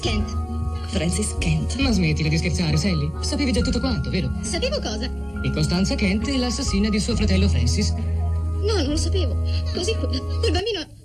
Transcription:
<<
  \new Staff \with { instrumentName = "Synth bell" } { \time 4/4 \key des \major \tempo 4 = 68 ees'''4 r2 ees'''4 | f'''2 f'''4 des'''8 ees'''8~ | ees'''8 r2. r8 | }
  \new Staff \with { instrumentName = "Ambient pad" } { \time 4/4 \key des \major << { <bes' ges'' ees'''>1 | <aes' f''>1 | <gis' dis'' dis'''>1 | } \\ { des'''1 | aes''1 | b''2 des'''2 | } >> }
  \new Staff \with { instrumentName = "Clean electric guitar" } { \time 4/4 \key des \major <bes ges'>8 bes8 ges'8 des'8 bes8 ges'8 des'8 ges'8 | <f aes'>8 aes8 aes'8 c'8 aes8 aes'8 c'8 aes'8 | <e gis'>8 b8 gis'8 dis'8 b8 gis'8 des'16 dis'16 gis'8 | }
  \new Staff \with { instrumentName = "Analog synth bass" } { \clef bass \time 4/4 \key des \major ees,4 ees,8 ees,8 ees,8 ees,8 ees,8 ees,8 | des,4 des,8 des,8 des,8 des,8 des,8 des,8 | e,4 e,8 e,8 e,8 e,8 e,8 e,8 | }
  \new DrumStaff \with { instrumentName = "Drums" } \drummode { \time 4/4 <bd tomfh>8. tomfh16 sn8 <bd tomfh>8 <bd tomfh>8. tomfh16 sn4 | <bd tomfh>8. tomfh16 sn4 tomfh8. tomfh16 sn8 bd8 | <bd tomfh>8. tomfh16 sn4 <bd tomfh>8. tomfh16 sn4 | }
>>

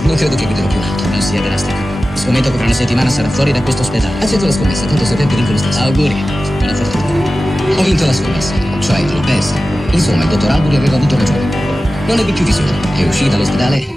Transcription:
<<
  \new Staff \with { instrumentName = "Clean electric guitar" } { \clef bass \time 6/8 \key g \major \tempo 4. = 61 <g, d g b>8 g8 b8 d8 b8 g8 | g,8 g8 b8 d8 b8 g8 | g,8 g8 b8 d8 b8 g8 | g,8 g8 b8 d8 b8 g8 |
g,8 g8 b8 d8 b8 g8 | g,8 g8 b8 d8 b8 g8 | g,8 g8 b8 d8 b8 g8 | }
  \new Staff \with { instrumentName = "Picked electric bass" } { \clef bass \time 6/8 \key g \major g,,8 g,,8 g,,8 g,,8 g,,4 | g,,8 g,,8 g,,8 g,,8 g,,4 | g,,8 g,,8 g,,8 g,,8 g,,4 | g,,8 g,,8 g,,8 g,,8 g,,4 |
g,,8 g,,8 g,,8 g,,8 g,,4 | g,,8 g,,8 g,,8 g,,8 g,,4 | g,,8 g,,8 g,,8 g,,8 g,,4 | }
  \new DrumStaff \with { instrumentName = "Drums" } \drummode { \time 6/8 <bd cymr>8 cymr8 <bd cymr>8 <cymr sn>8 cymr8 cymr8 | <bd cymr>8 cymr8 <bd cymr>8 <cymr sn>8 cymr8 cymr8 | <bd cymr>8 cymr8 <bd cymr>8 <cymr sn>8 cymr8 cymr8 | <cymc bd>8 cymr8 <bd cymr>8 <cymr sn>8 cymr8 cymr8 |
<bd cymr>8 cymr8 <bd cymr>8 <cymr sn>8 cymr8 cymr8 | <bd cymr>8 cymr8 <bd cymr>8 <cymr sn>8 cymr8 cymr8 | <bd cymr>8 cymr8 <bd cymr>8 <cymr sn>8 cymr8 cymr8 | }
>>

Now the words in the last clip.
non credo che guiderò più un'auto. Non sia drastico. Scommetto che per una settimana sarà fuori da questo ospedale. Accetto la scommessa, tanto se perdo vinco lo stesso. Auguri, buona fortuna. Ho vinto la scommessa, cioè l'ho persa. Insomma, il dottor Alburi aveva avuto ragione. Non ebbi più visioni e uscì dall'ospedale